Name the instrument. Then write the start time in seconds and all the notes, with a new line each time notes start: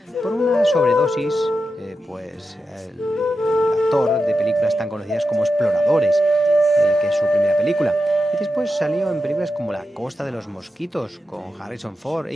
xiao
0.14 B4
0.21 A4
0.38 B4
0.54 D5
0.73 B4
1.06 A4
1.22 A4
2.98 A4
3.17 B4
3.36 A4
3.76 A4
4.07 E5
4.16 D5 E5
5.10 D5 E5